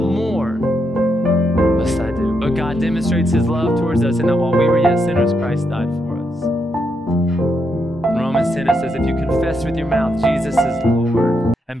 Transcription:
Already playing: F2 C3 C4 E4 A4
0.28 A3
0.60 C3 C5
0.93 A3 C5
1.23 F2 D5
1.55 C2 E4 C5
1.59 A4
1.85 C3
2.15 A3
2.45 C3
2.74 A3
3.04 F2
3.33 A#2
3.62 F3 D4 F4
3.67 A#4
3.93 A#2
4.23 F3 C5
4.52 A#2 C5
4.58 A#4
4.68 C5
4.83 F3 F5
5.15 G2 F4 A#4 D5
5.47 D3
5.77 A#3
6.10 D4
6.42 A#3 D5
6.74 D4 A5
7.07 F2
7.39 C3 E4 A4 C5
7.72 E3
8.04 A3 E5
8.35 E3 E5
8.68 C4 F5
8.98 C2
9.29 C3 E4 A4 C5
9.61 E3
9.91 A3 E5
10.23 E3 E5
10.53 C4
10.57 F5
10.84 A#2
11.14 F3 C4 A4
11.18 D4
11.45 A#2

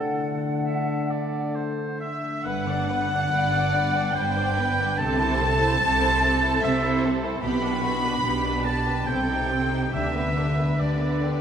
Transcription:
Already playing: D3 A3 D4 A4 F#5
0.19 D4
0.41 A4
0.64 D4 E5
0.86 D5
1.10 D5 A5
1.32 D5
1.54 C5 A5
1.78 A4
2.00 D4 E5
2.23 A3
2.44 G1 G2 B3 B4 F#5
2.66 D3 D4 D5
2.88 B3 B4
3.09 D4 D5
3.28 G1 G2 B3 G4 B4 D5
3.51 D4 B4 D5
3.72 B3 B4 D5
3.93 D4 D5 G5
4.14 G1 G2 B3 B4 C5 D5 G5
4.36 D4 B4 D5
4.56 B3 D4 B4
4.77 B3 D4 D5
4.98 C2 C3 C4 A4 A5
5.19 A3 E4 C5
5.40 C4 A4
5.60 E4 C5
5.81 C2 C3 C4 A4
6.01 E4 C5
6.21 C4 A4 E5
6.43 E4 C5 A5
6.63 C2 C3 C4 A4 E5
6.83 E4 C5
7.04 C4 E4 A4
7.23 C4 E4 C5
7.42 B1 B2 B3 G4 B5
7.62 B3 D4 B4
7.81 B3 D4 F#4 G4
8.02 B3 D4 B4
8.22 B1 B2 B3 G4
8.43 D4 B4 D5
8.63 B3 G4 B4 A5
8.86 D4 B4 G5
9.06 C2 C3 C4 A4 G5
9.28 G3 D#4 G4
9.48 C4 A4 C5
9.71 D#4 G4
9.91 D2 D3 D4 G4 B4 E5
10.14 B3 B4
10.36 D4 G4
10.57 B3 G4 B4
10.78 D2 D3 D4 G4 B4 D5
11.00 B3 B4 D5
11.21 D4 G4 G5

